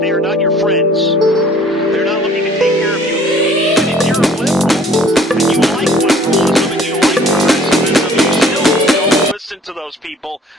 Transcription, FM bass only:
X:1
M:4/4
L:1/16
Q:"Swing 16ths" 1/4=129
K:Em
V:1 name="FM bass" clef=bass
z16 | z16 | E,,,3 E,,,2 F,,,4 E,,,2 z2 E,,,2 G,,,- | G,,, E,,,2 z2 F,,,4 z4 G,,,3 |
E,,,3 E,,,2 F,,,4 E,,,2 z2 E,,,2 G,,, |]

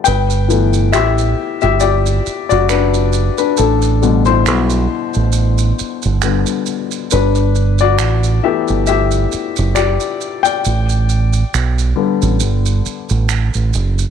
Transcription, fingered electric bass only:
X:1
M:4/4
L:1/16
Q:"Swing 16ths" 1/4=68
K:G
V:1 name="Fingered electric bass" clef=bass
G,,,4 A,,,2 z G,,,3 z F,,,4 z | A,,,4 B,,,2 z A,,,3 z G,,,2 z3 | G,,,4 A,,,2 z G,,,3 z F,,,2 z3 | A,,,4 B,,,2 z A,,, G,,,2 z A,,,2 A,,, F,,,2 |]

